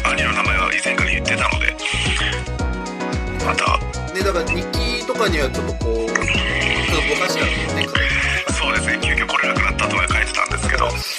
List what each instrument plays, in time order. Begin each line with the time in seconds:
Already playing: string section C#5 C#6 D#6, tenor saxophone C#5
0.05 electric grand piano F#3 A#3 C#4 D#4 C#5, clean electric guitar C#4, closed hi-hat
0.18 fingered electric bass D#2, string section C#5 F#5 A#5 D#6, tenor saxophone C#5, clean electric guitar D#5, open hi-hat, shaker
0.32 clean electric guitar D#4, closed hi-hat, shaker
0.45 fingered electric bass D#2, electric grand piano F#3 A#3 C#4 D#4 A#4, clean electric guitar D#4, kick, closed hi-hat, shaker
0.59 clean electric guitar A#3, closed hi-hat
0.72 clean electric guitar D#4, open hi-hat, shaker
0.85 electric grand piano F#3 A#3 C#4 D#4 C#5, clean electric guitar D#5, closed hi-hat, shaker
0.98 clean electric guitar F#4, kick, snare, closed hi-hat, shaker
1.13 fingered electric bass C#2, clean electric guitar A#3, closed hi-hat
1.24 fingered electric bass G#2, electric grand piano F#3 A#3 C#4 D#4 C#5, clean electric guitar D#5, open hi-hat, shaker
1.39 clean electric guitar D#5, kick, closed hi-hat, shaker
1.52 clean electric guitar D#4, kick, closed hi-hat, shaker
1.66 clean electric guitar D#4, closed hi-hat
1.79 clean electric guitar D#4, tenor saxophone G#4, open hi-hat, shaker
1.93 fingered electric bass A#1, clean electric guitar G#4, closed hi-hat, shaker
2.06 clean electric guitar F#4, kick, snare, closed hi-hat, shaker
2.19 fingered electric bass B1, clean electric guitar D#4, closed hi-hat
2.32 string section B3, tenor saxophone F#4, clean electric guitar B4, open hi-hat, shaker
2.46 fingered electric bass B1, clean electric guitar B3, tenor saxophone D#4, closed hi-hat, shaker
2.59 fingered electric bass B1, electric grand piano F#3 B3 C#4 D#4 A#5, clean electric guitar B3, tenor saxophone A#4, kick, closed hi-hat, shaker
2.73 clean electric guitar F#3, closed hi-hat
2.85 clean electric guitar B3, tenor saxophone G#4, open hi-hat, shaker
3.00 electric grand piano F#3 B3 C#4 D#4 B4, clean electric guitar B4, closed hi-hat, shaker
3.13 clean electric guitar D#4, tenor saxophone F#4, kick, snare, closed hi-hat, shaker
3.27 fingered electric bass F#1, clean electric guitar F#3, closed hi-hat
3.39 fingered electric bass D#2, electric grand piano F#3 B3 C#4 D#4 A#4, clean electric guitar B4, open hi-hat, shaker
3.54 clean electric guitar B4, closed hi-hat, shaker
3.66 clean electric guitar B3, tenor saxophone G#4, muted fingered electric bass stroke, kick, closed hi-hat, shaker
3.81 fingered electric bass B1, clean electric guitar B3, closed hi-hat
3.93 fingered electric bass B1, clean electric guitar B3, tenor saxophone A#4, open hi-hat, shaker
4.07 clean electric guitar D#4, closed hi-hat, shaker
4.20 clean electric guitar D#4, kick, snare, closed hi-hat, shaker
4.34 electric grand piano F#3 B3 C#4 D#4 B4, clean electric guitar B3, closed hi-hat
4.47 fingered electric bass F#1, tenor saxophone G#4, clean electric guitar B4, open hi-hat, shaker
4.61 clean electric guitar B3, closed hi-hat, shaker
4.73 fingered electric bass B1, electric grand piano F#3 B3 D#4 E4 G#4, clean electric guitar E4, tenor saxophone F#4, string section G#5 E6, kick, closed hi-hat, shaker
4.88 clean electric guitar B3, closed hi-hat
5.01 clean electric guitar E4, open hi-hat, shaker
5.15 electric grand piano F#3 B3 E4 B4, clean electric guitar E5, closed hi-hat, shaker
5.27 clean electric guitar G#4, kick, snare, closed hi-hat, shaker
5.42 fingered electric bass B1, clean electric guitar B3, closed hi-hat
5.54 fingered electric bass E2, electric grand piano F#3 B3 D#4 E4 B4, clean electric guitar E5, open hi-hat, shaker
5.68 clean electric guitar E5, kick, closed hi-hat, shaker
5.81 clean electric guitar E4, kick, closed hi-hat, shaker
5.95 clean electric guitar E4, closed hi-hat
6.08 electric grand piano F#3 B3 D#4 E4 G#4, clean electric guitar A#4, tenor saxophone C#5, open hi-hat, shaker
6.22 fingered electric bass F#1, clean electric guitar E3, closed hi-hat, shaker
6.34 electric grand piano F#3 B3 D#4 E4 G#4, clean electric guitar E5, kick, snare, closed hi-hat, shaker
6.49 fingered electric bass B1, clean electric guitar B4, closed hi-hat
6.61 electric grand piano F#3 B3 D#4 E4 G#4, tenor saxophone B4, clean electric guitar E5, open hi-hat, shaker
6.75 fingered electric bass B1, clean electric guitar E4, closed hi-hat, shaker
6.87 fingered electric bass C#2, electric grand piano E3 B3 C#4 D#4 G#4, clean electric guitar C#4, string section C#5 C#6 D#6, tenor saxophone E5, kick, closed hi-hat, shaker
7.02 clean electric guitar G#3, closed hi-hat
7.15 clean electric guitar C#4, tenor saxophone D#5, open hi-hat, shaker
7.29 electric grand piano E3 B3 C#4 D#4 A#4, clean electric guitar C#5, closed hi-hat, shaker
7.42 clean electric guitar E4, kick, snare, closed hi-hat, shaker
7.56 fingered electric bass B1, clean electric guitar G#3, closed hi-hat
7.68 fingered electric bass F#2, electric grand piano E3 B3 C#4 D#4 G#4, clean electric guitar C#5, tenor saxophone C#5, open hi-hat, shaker
7.82 clean electric guitar C#5, closed hi-hat, shaker
7.95 clean electric guitar C#4, tenor saxophone C#5, muted fingered electric bass stroke, kick, closed hi-hat, shaker
8.09 fingered electric bass C#2, clean electric guitar C#4, closed hi-hat
8.22 fingered electric bass C#2, clean electric guitar C#4, open hi-hat, shaker
8.36 clean electric guitar F#4, closed hi-hat, shaker
8.49 clean electric guitar E4, tenor saxophone A#4, kick, snare, closed hi-hat, shaker
8.63 electric grand piano F#3 A#3 C#4 D#4 C#5, clean electric guitar C#4, closed hi-hat
8.75 fingered electric bass D#2, clean electric guitar D#5, string section F#5 A#5, open hi-hat, shaker
8.90 clean electric guitar D#4, closed hi-hat, shaker
9.02 fingered electric bass D#2, electric grand piano F#3 A#3 C#4 D#4 A#4, clean electric guitar D#4, tenor saxophone G#4, kick, closed hi-hat, shaker
9.16 clean electric guitar A#3, closed hi-hat
9.29 clean electric guitar D#4, tenor saxophone A#4, open hi-hat, shaker
9.43 electric grand piano F#3 A#3 C#4 D#4 C#5, clean electric guitar D#5, closed hi-hat, shaker
9.56 clean electric guitar F#4, kick, snare, closed hi-hat, shaker
9.70 fingered electric bass C#2, clean electric guitar A#3, closed hi-hat
9.82 fingered electric bass G#2, electric grand piano F#3 A#3 C#4 D#4 C#5, tenor saxophone F#4, clean electric guitar D#5, open hi-hat, shaker
9.97 clean electric guitar D#5, kick, closed hi-hat, shaker
10.10 clean electric guitar D#4, tenor saxophone F#4, kick, closed hi-hat, shaker
10.24 clean electric guitar D#4, closed hi-hat
10.36 clean electric guitar D#4, tenor saxophone D#4, open hi-hat, shaker
10.50 fingered electric bass A#1, clean electric guitar G#4, closed hi-hat, shaker
10.63 clean electric guitar F#4, tenor saxophone F#4, kick, snare, closed hi-hat, shaker
10.77 fingered electric bass B1, clean electric guitar D#4, closed hi-hat
10.89 string section B3 A#5, tenor saxophone G#4, clean electric guitar B4, open hi-hat, shaker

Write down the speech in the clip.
の名前は以前から言ってたので、また。ねだから日記とかにはちょっとこうちょっとぼかしたね形。そうですね。急遽来れなくなったとは書いてたんですけど、